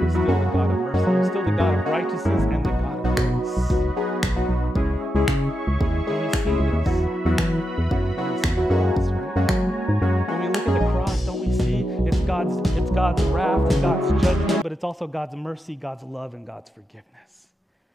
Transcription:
Already playing: supersaw synth F#4 B4 E5 B5
0.02 fm bass E2
0.15 synth keys F#3 B3 E4 F#4
0.28 fm bass F#2, synth keys G#3 A#3 C#4 F#4, supersaw synth G#4 C#5 F#5 A#5
0.54 fm bass F#2
0.94 fm bass F#2, synth keys G#3 A#3 C#4 F#4
1.07 fm bass F#3
1.47 fm bass G#2
1.59 fm bass F#2, synth keys G#3 A#3 C#4 F#4
1.85 synth keys G#3 A#3 C#4 F#4
2.25 fm bass F#2, synth keys G#3 A#3 C#4 E4
2.38 fm bass G#1
2.52 fm bass A#1
2.65 fm bass B1, synth keys F#3 B3 D#4 F#4, supersaw synth F#4 B4 D#5 B5, kick
3.04 fm bass B1, synth keys F#3 B3 D#4 F#4
3.17 fm bass B2, finger snap, kick
3.57 fm bass B1
3.70 fm bass C#2, synth keys F#3 B3 D#4 F#4, kick
3.96 synth keys F#3 B3 D#4 G#4
4.23 fm bass B1, finger snap, kick
4.36 synth keys F#3 B3 D#4 F#4
4.49 fm bass B1
4.75 fm bass C#2, synth keys G#3 C#4 E4 G#4, supersaw synth G#4 C#5 E5 C#6, kick
5.15 fm bass C#2, synth keys G#3 C#4 E4 G#4
5.28 fm bass C#3, finger snap, kick
5.67 fm bass C#2
5.81 fm bass D#2, synth keys G#3 C#4 E4 G#4, kick
6.07 synth keys G#3 C#4 E4 G#4
6.33 finger snap, kick
6.46 fm bass C#2, synth keys G#3 C#4 E4 G#4
6.59 fm bass C#2
6.73 fm bass D#2
6.86 fm bass E2, synth keys F#3 B3 E4 F#4, supersaw synth F#4 B4 B5, kick
7.25 fm bass E2, synth keys F#3 B3 E4 F#4
7.38 fm bass E3, finger snap, kick
7.78 fm bass E2
7.91 fm bass F#2, synth keys F#3 B3 E4 F#4, kick
8.18 synth keys F#3 B3 E4 F#4
8.44 fm bass E2, finger snap, kick
8.57 synth keys F#3 B3 E4 F#4
8.70 fm bass F#2, synth keys G#3 A#3 C#4 F#4, supersaw synth C#5 G#5 A#5
8.96 fm bass F#2, kick
9.36 fm bass F#2, synth keys G#3 A#3 C#4 F#4
9.49 fm bass F#3, finger snap, kick
9.89 fm bass G#2
10.02 fm bass F#2, synth keys G#3 A#3 C#4 F#4
10.28 synth keys G#3 A#3 C#4 F#4
10.54 synth keys G#5, finger snap
10.67 fm bass F#2, synth keys G#3 A#3 C#4 G#4
10.81 fm bass A#1, synth keys D#5
11.07 fm bass B1, synth keys F#3 B3 D#4 F#4, supersaw synth F#4 B4 D#5 B5, kick, snare, crash, riser
11.33 synth keys F#3 B3 D#4 F#4
11.47 fm bass B1
11.60 fm bass B2, kick, snare
11.73 synth keys F#3 B3 D#4 G#4
11.99 fm bass B1
12.12 fm bass C#2, synth keys F#3 B3 D#4 G#4, kick, snare
12.38 synth keys F#3 B3 D#4 G#4
12.65 fm bass B1, kick, snare
12.78 synth keys F#3 B3 D#4 F#4
12.91 fm bass B1
13.17 fm bass C#2, synth keys G#3 C#4 E4 G#4, supersaw synth G#4 C#5 E5 C#6, kick, snare
13.44 synth keys G#3 C#4 E4 B4
13.57 fm bass C#2
13.70 fm bass C#3, kick, snare
13.83 synth keys G#3 C#4 E4 F#4
14.10 fm bass C#2
14.23 fm bass D#2, synth keys G#3 C#4 E4 G#4, kick, snare
14.49 synth keys G#3 C#4 E4 G#4 E5, snare

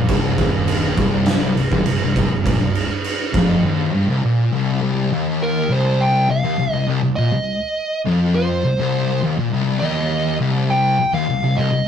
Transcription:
0.09 fingered electric bass C1, distorted electric guitar C2, kick, crash
0.38 fingered electric bass D#1, distorted electric guitar D#2, kick, crash
0.68 crash
0.98 fingered electric bass C1, distorted electric guitar C2, kick, crash
1.26 snare, crash
1.57 fingered electric bass C1, distorted electric guitar C2, crash
1.72 fingered electric bass D#1, distorted electric guitar D#2, kick
1.86 fingered electric bass C1, distorted electric guitar C2, crash
1.99 fingered electric bass C1, distorted electric guitar C2
2.04 distorted electric guitar C2
2.14 fingered electric bass C1, distorted electric guitar C2, kick, crash
2.19 distorted electric guitar C2
2.31 fingered electric bass C1, distorted electric guitar C2
2.46 fingered electric bass A#1, distorted electric guitar A#2, kick, crash
2.61 fingered electric bass C1, distorted electric guitar C2
2.75 crash
3.04 crash
3.34 fingered electric bass F1, distorted electric guitar F2, kick, crash
3.65 distorted electric guitar D#2
3.94 distorted electric guitar G2
4.09 distorted electric guitar C2
4.24 distorted electric guitar A#2
4.53 distorted electric guitar C2
4.82 distorted electric guitar C2
5.12 distorted electric guitar D#2
5.43 lead electric guitar A#4
5.71 distorted electric guitar C2, lead electric guitar C5
6.01 lead electric guitar G5
6.30 distorted electric guitar C2, lead electric guitar F5
6.44 distorted electric guitar D#2
6.59 distorted electric guitar C2
6.73 distorted electric guitar C2, lead electric guitar D#5
6.88 distorted electric guitar C2
7.03 distorted electric guitar C2
7.16 distorted electric guitar A#2, lead electric guitar D#5
7.33 distorted electric guitar C2
8.07 distorted electric guitar F2
8.35 lead electric guitar C5
8.65 distorted electric guitar C2
8.79 distorted electric guitar C2
9.24 distorted electric guitar D#2
9.39 distorted electric guitar A#2
9.53 distorted electric guitar C2
9.80 distorted electric guitar D#2, lead electric guitar D#5
10.41 distorted electric guitar C2
10.70 lead electric guitar G5
11.00 distorted electric guitar C2
11.14 distorted electric guitar D#2, lead electric guitar F5
11.29 distorted electric guitar C2
11.44 distorted electric guitar C2
11.57 distorted electric guitar C2, lead electric guitar D#5
11.72 distorted electric guitar C2

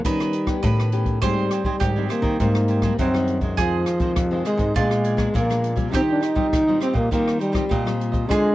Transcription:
0.04 nylon-string guitar D#3 B3 C#4 G4, trombone G3, mandolin B4, kick, closed hi-hat
0.20 cross-stick, closed hi-hat
0.33 closed hi-hat
0.46 nylon-string guitar B3 C#4 G4, kick, cross-stick
0.63 nylon-string guitar A2 D#3, mandolin B4, kick, closed hi-hat
0.80 cross-stick, closed hi-hat
0.92 nylon-string guitar B3 C#4 G4, closed hi-hat
1.06 kick, closed hi-hat
1.22 nylon-string guitar G#2 G3 C4 D#4, trombone G3, cavaquinho G4 C5 D#5 G#5, mandolin C5, kick, cross-stick, closed hi-hat
1.51 cavaquinho G4 C5 D#5 G#5, cross-stick, closed hi-hat
1.65 nylon-string guitar G3 C4 D#4, cavaquinho G4 C5 D#5 G#5, kick
1.80 nylon-string guitar G#2 D#3, mandolin G4, kick, cross-stick, closed hi-hat
1.96 nylon-string guitar G3 C4 D#4, cavaquinho C5 D#5 G#5
2.09 trombone A#3, cavaquinho G4 C5 D#5 G#5, cross-stick, closed hi-hat
2.22 nylon-string guitar D#3, cavaquinho C5 D#5 G#5, kick, closed hi-hat
2.40 nylon-string guitar G#2 G3 C4 D#4, trombone A#3, cavaquinho G4 C5 D#5 G#5, kick, closed hi-hat
2.55 cross-stick
2.68 cavaquinho G4 C5 D#5 G#5, closed hi-hat
2.82 nylon-string guitar G3 C4 D#4, cavaquinho G4 C5 D#5 G#5, kick, cross-stick, closed hi-hat
2.98 nylon-string guitar F#2 D#3, trombone C4, cavaquinho G4 C5 D#5 G#5, kick, closed hi-hat
3.14 nylon-string guitar G3 C4 D#4, cavaquinho C5 D#5 G#5, cross-stick
3.28 closed hi-hat
3.41 nylon-string guitar D#3 G#3 C4, cavaquinho C5 D#5 G#5, kick, closed hi-hat
3.57 nylon-string guitar F2, trombone F3, cavaquinho F4 G#4 C5 D#5, mandolin G#4, kick, cross-stick, closed hi-hat
3.86 cavaquinho F4 G#4 C5 D#5, cross-stick, closed hi-hat
3.99 nylon-string guitar D#3 G#3 C4, cavaquinho F4 G#4 C5 D#5, kick, closed hi-hat
4.16 nylon-string guitar F2 C3, kick, cross-stick, closed hi-hat
4.31 nylon-string guitar D#3 G#3 C4, cavaquinho G#4 C5 D#5
4.45 trombone G#3, cavaquinho F4 G#4 C5 D#5, cross-stick, closed hi-hat
4.57 nylon-string guitar G#2, cavaquinho G#4 C5 D#5, kick, closed hi-hat
4.74 nylon-string guitar A#2 G#3 B3 D4, trombone G#3, cavaquinho D4 A#4 D5 G#5, mandolin F4, kick, closed hi-hat
4.91 cross-stick, closed hi-hat
5.04 cavaquinho D4 A#4 D5 G#5, closed hi-hat
5.17 nylon-string guitar G#3 B3 D4, cavaquinho D4 A#4 D5 G#5, kick, cross-stick
5.34 nylon-string guitar A#2 F3, trombone A#3, cavaquinho D4 A#4 D5 G#5, kick, closed hi-hat
5.49 nylon-string guitar G#3 B3 D4, cavaquinho A#4 D5 G#5, cross-stick, closed hi-hat
5.64 closed hi-hat
5.76 nylon-string guitar G3 C4 F4, cavaquinho A#4 D5 G#5, kick, closed hi-hat
5.91 nylon-string guitar D#3, trombone C4, cavaquinho D#4 G4 C5 D#5, mandolin G4, kick, cross-stick, closed hi-hat
6.11 trombone D4
6.21 cavaquinho D#4 G4 C5 D#5, trombone D#4, cross-stick, closed hi-hat
6.35 nylon-string guitar G3 C4 F4, cavaquinho D#4 G4 C5 D#5, kick
6.53 nylon-string guitar A#2 D#3, kick, cross-stick, closed hi-hat
6.67 nylon-string guitar G3 C4 F4, cavaquinho G4 C5 D#5
6.81 trombone C4, cavaquinho D#4 G4 C5 D#5, cross-stick, closed hi-hat
6.94 nylon-string guitar A#2, trombone A#3, cavaquinho G4 C5 D#5, kick, closed hi-hat
7.11 nylon-string guitar D#3 G3 C4 F4, trombone A#3, cavaquinho D#4 G4 C5 D#5, kick, closed hi-hat
7.28 cross-stick
7.39 trombone G3, cavaquinho D#4 G4 C5 D#5, closed hi-hat
7.52 nylon-string guitar G3 C4 F4, cavaquinho D#4 G4 C5 D#5, kick, cross-stick, closed hi-hat
7.69 nylon-string guitar A#2, cavaquinho D#4 G4 C5 D#5, kick, closed hi-hat
7.85 nylon-string guitar G3 C4 F4, cavaquinho G4 C5 D#5, cross-stick
8.01 closed hi-hat
8.12 cavaquinho G4 C5 D#5, kick, closed hi-hat
8.29 nylon-string guitar D3 G#3 C4 F4, trombone G#3, cavaquinho F4 G#4 C5 D5, mandolin G#4, kick, cross-stick, closed hi-hat

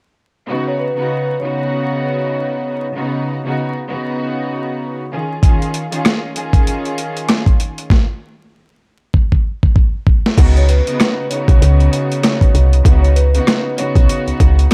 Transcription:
0.47 string section C#3 B3 D#4 F#4
0.68 vibraphone C#5
0.79 vibraphone B4
0.96 string section C#3 B3 D#4 F#4
1.40 string section C#3 B3 D#4 F#4, vibraphone C#5
2.02 vibraphone C#5
2.94 string section C#3 B3 D#4 F#4
3.44 string section C#3 B3 D#4 F#4
3.87 string section C#3 B3 D#4 F#4
5.11 string section D#3 C#4 F4 G#4
5.40 string section D#3 C#4 F4 G#4, kick, closed hi-hat
5.62 closed hi-hat
5.74 closed hi-hat
5.90 string section D#3 C#4 F4 G#4, closed hi-hat
6.05 cross-stick, snare, closed hi-hat
6.35 string section D#3 C#4 F4 G#4, closed hi-hat
6.53 kick, closed hi-hat
6.67 closed hi-hat
6.85 closed hi-hat
6.98 closed hi-hat
7.17 closed hi-hat
7.29 cross-stick, snare, closed hi-hat
7.46 kick, closed hi-hat
7.60 closed hi-hat
7.78 closed hi-hat
7.90 kick, snare
9.14 kick
9.32 kick
9.63 kick
9.76 kick
10.07 kick
10.26 snare
10.37 fm bass C#2, string section C#3 B3 D#4 F#4, kick, closed hi-hat, crash
10.57 vibraphone C#5, closed hi-hat
10.68 vibraphone B4, closed hi-hat
10.85 string section C#3 B3 D#4 F#4, closed hi-hat
11.00 cross-stick, snare, closed hi-hat
11.29 string section C#3 B3 D#4 F#4, vibraphone C#5, closed hi-hat
11.48 fm bass B1, kick, closed hi-hat
11.62 fm bass C#2, closed hi-hat
11.80 closed hi-hat
11.92 vibraphone C#5, closed hi-hat
12.12 closed hi-hat
12.23 cross-stick, snare, closed hi-hat
12.41 kick, closed hi-hat
12.54 fm bass C2, closed hi-hat
12.73 closed hi-hat
12.83 fm bass C#2, string section C#3 B3 D#4 F#4, kick, closed hi-hat
13.02 vibraphone C#5, closed hi-hat
13.15 vibraphone B4, closed hi-hat
13.34 string section C#3 B3 D#4 F#4, closed hi-hat
13.47 cross-stick, snare, closed hi-hat
13.77 string section C#3 B3 D#4 F#4, vibraphone C#5, closed hi-hat
13.96 fm bass B1, kick, closed hi-hat
14.09 closed hi-hat
14.28 fm bass C#2, closed hi-hat
14.40 fm bass C#2, kick, closed hi-hat
14.59 closed hi-hat

